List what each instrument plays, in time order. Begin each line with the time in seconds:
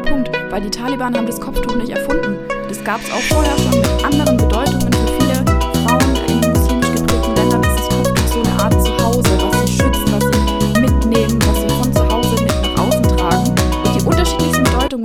Already playing: ambient pad D#3 F#3 B3 F#4, synth keys F#3 B3 D#4 B4, synth pluck C#5
0.06 synth pluck D#5
0.33 synth pluck B4
0.88 synth pluck B4
1.14 ambient pad C#3 G#3 E4, synth keys G#3 C#4 E4 B4, synth pluck B4 C#5
1.56 synth pluck B4
1.69 synth pluck B4
1.96 synth pluck C#5
2.10 synth pluck B4
2.23 synth pluck B4, reverse cymbal
2.50 synth pluck C#5
3.31 synth keys D#4 F#4 B4, synth pluck D#5, muted clean electric guitar stroke, kick, crash, shaker
3.45 clean electric guitar B3 D#4 F#4 B4, closed hi-hat, shaker
3.57 fingered electric bass B1, clean electric guitar B3 D#4 F#4 B4, open hi-hat, shaker
3.72 synth pluck C#5, muted clean electric guitar stroke, closed hi-hat, shaker
3.84 synth keys D#4 F#4 B4, synth pluck D#5, muted clean electric guitar stroke, kick, snare, clap, tambourine, shaker
3.99 clean electric guitar B3 D#4 F#4 B4, closed hi-hat, shaker
4.11 fingered electric bass B1, clean electric guitar B3 D#4 F#4 B4, open hi-hat, shaker
4.27 synth pluck D#5, closed hi-hat, shaker
4.39 synth keys D#4 F#4 B4, muted clean electric guitar stroke, kick, shaker
4.53 clean electric guitar B3 D#4 F#4 B4, closed hi-hat, shaker
4.66 fingered electric bass B1, synth pluck F#5, open hi-hat, shaker
4.80 muted clean electric guitar stroke, closed hi-hat, shaker
4.93 synth keys D#4 F#4 B4, muted clean electric guitar stroke, kick, snare, clap, tambourine, shaker
5.07 clean electric guitar B3 D#4 F#4 B4, closed hi-hat, shaker
5.20 fingered electric bass B1, clean electric guitar B3 D#4 F#4 B4, synth pluck D#5, open hi-hat, shaker
5.34 muted clean electric guitar stroke, closed hi-hat, shaker
5.47 synth keys E4 G4 B4, synth pluck E5, muted clean electric guitar stroke, kick, shaker
5.61 clean electric guitar B3 E4 G4 B4, closed hi-hat, shaker
5.74 fingered electric bass E2, clean electric guitar B3 E4 G4 B4, open hi-hat, shaker
5.88 synth pluck D#5, muted clean electric guitar stroke, closed hi-hat, shaker
6.01 synth keys E4 G4 A#4, synth pluck C#5, muted clean electric guitar stroke, kick, snare, clap, tambourine, shaker
6.15 clean electric guitar B3 E4 G4 B4, closed hi-hat, shaker
6.28 fingered electric bass E2, clean electric guitar B3 E4 G4 B4, open hi-hat, shaker
6.42 synth pluck D#5, closed hi-hat, shaker
6.55 synth keys E4 G4 B4, muted clean electric guitar stroke, kick, shaker
6.69 clean electric guitar B3 E4 G4 B4, closed hi-hat, shaker
6.82 fingered electric bass E2, synth pluck C#5, muted clean electric guitar stroke, open hi-hat, shaker
6.96 muted clean electric guitar stroke, closed hi-hat, shaker
7.09 synth keys E4 G4 C#5, muted clean electric guitar stroke, kick, snare, clap, tambourine, shaker
7.23 clean electric guitar B3 E4 G4 B4, closed hi-hat, shaker
7.36 fingered electric bass B1, clean electric guitar B3 D#4 F#4 B4, synth keys D#4 F#4 B4, open hi-hat, shaker
7.51 closed hi-hat, shaker
7.63 synth pluck D#5, muted clean electric guitar stroke, kick, shaker
7.77 clean electric guitar B3 D#4 F#4 B4, closed hi-hat, shaker
7.90 fingered electric bass B1, clean electric guitar B3 D#4 F#4 B4, open hi-hat, shaker
8.05 synth pluck C#5, closed hi-hat, shaker
8.17 synth keys D#4 F#4 A#4, synth pluck B4, muted clean electric guitar stroke, kick, snare, clap, tambourine, shaker
8.31 clean electric guitar B3 D#4 F#4 B4, closed hi-hat, shaker
8.44 fingered electric bass B1, clean electric guitar B3 D#4 F#4 B4, open hi-hat, shaker
8.59 synth pluck D#5, closed hi-hat, shaker
8.71 synth keys D#4 F#4 B4, muted clean electric guitar stroke, kick, shaker
8.85 clean electric guitar B3 D#4 F#4 B4, closed hi-hat, shaker
8.98 fingered electric bass B1, synth pluck C#5, open hi-hat, shaker
9.12 muted clean electric guitar stroke, closed hi-hat, shaker
9.25 synth keys D#4 F#4 A#4, muted clean electric guitar stroke, kick, snare, clap, tambourine, shaker
9.39 clean electric guitar B3 D#4 F#4 B4, closed hi-hat, shaker
9.52 fingered electric bass B1, clean electric guitar B3 D#4 F#4 B4, synth pluck B4, open hi-hat, shaker
9.66 muted clean electric guitar stroke, closed hi-hat, shaker
9.79 synth keys G#3 B3 C#4 E4 B4, synth pluck C#5, muted clean electric guitar stroke, kick, shaker
9.93 clean electric guitar G#3 C#4 E4 B4, closed hi-hat, shaker
10.06 fingered electric bass C#2, clean electric guitar G#3 C#4 E4 B4, open hi-hat, shaker
10.20 synth pluck B4, muted clean electric guitar stroke, closed hi-hat, shaker
10.33 synth keys G#3 B3 C#4 E4 B4, synth pluck B4, muted clean electric guitar stroke, kick, snare, clap, tambourine, shaker
10.47 clean electric guitar G#3 C#4 E4 B4, closed hi-hat, shaker
10.60 fingered electric bass C#2, clean electric guitar G#3 C#4 E4 B4, open hi-hat, shaker
10.74 synth pluck D#5, muted clean electric guitar stroke, closed hi-hat, shaker
10.88 synth keys G#3 B3 C#4 E4 B4, kick, shaker
11.02 muted clean electric guitar stroke, closed hi-hat, shaker
11.14 fingered electric bass C#2, clean electric guitar G#3 C#4 E4 B4, synth pluck C#5, open hi-hat, shaker
11.29 muted clean electric guitar stroke, closed hi-hat, shaker
11.41 synth keys G#3 B3 C#4 E4 B4, muted clean electric guitar stroke, kick, snare, clap, tambourine, shaker
11.56 clean electric guitar G#3 C#4 E4 B4, closed hi-hat, shaker
11.68 fingered electric bass C#2, clean electric guitar G#3 C#4 E4 B4, open hi-hat, shaker
11.83 closed hi-hat, shaker
11.96 ambient pad D#3 F#3 B3 F#4, synth keys D#4 F#4 B4, synth pluck D#5, muted clean electric guitar stroke, kick, shaker
12.10 clean electric guitar B3 D#4 F#4 B4, closed hi-hat, shaker
12.23 fingered electric bass B1, clean electric guitar B3 D#4 F#4 B4, open hi-hat, shaker
12.37 synth pluck C#5, closed hi-hat, shaker
12.49 synth keys D#4 F#4 C#5, synth pluck D#5, muted clean electric guitar stroke, kick, snare, clap, tambourine, shaker
12.64 clean electric guitar B3 D#4 F#4 B4, closed hi-hat, shaker
12.77 fingered electric bass B1, clean electric guitar B3 D#4 F#4 B4, open hi-hat, shaker
12.91 synth pluck D#5, muted clean electric guitar stroke, closed hi-hat, shaker
13.04 synth keys D#4 F#4 B4, muted clean electric guitar stroke, kick, shaker
13.18 clean electric guitar B3 D#4 F#4 B4, closed hi-hat, shaker
13.31 fingered electric bass B1, synth pluck F#5, muted clean electric guitar stroke, open hi-hat, shaker
13.45 muted clean electric guitar stroke, closed hi-hat, shaker
13.57 synth keys D#4 F#4 C#5, muted clean electric guitar stroke, kick, snare, clap, tambourine, shaker
13.72 clean electric guitar B3 D#4 F#4 B4, closed hi-hat, shaker
13.85 fingered electric bass B1, clean electric guitar B3 D#4 F#4 B4, synth pluck D#5, open hi-hat, shaker
14.00 closed hi-hat, shaker
14.12 ambient pad E3 G3 G4, synth keys E4 G4 B4, synth pluck E5, muted clean electric guitar stroke, kick, shaker
14.26 clean electric guitar B3 E4 G4 B4, closed hi-hat, shaker
14.39 fingered electric bass E2, clean electric guitar B3 E4 G4 B4, open hi-hat, shaker
14.53 synth pluck D#5, closed hi-hat, shaker
14.66 synth keys E4 G4 B4, synth pluck C#5, muted clean electric guitar stroke, kick, snare, clap, tambourine, shaker
14.80 clean electric guitar B3 E4 G4 B4, closed hi-hat, shaker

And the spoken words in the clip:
Punkt, weil die Taliban haben das Kopftuch nicht erfunden. Das gab es auch vorher schon mit anderen Bedeutungen. Für viele Frauen in muslimisch geprägten Ländern ist das Kopftuch so eine Art Zuhause, was sie schützt, was sie mitnehmen, was sie von zu Hause mit nach außen tragen. Und die unterschiedlichsten Bedeutungen,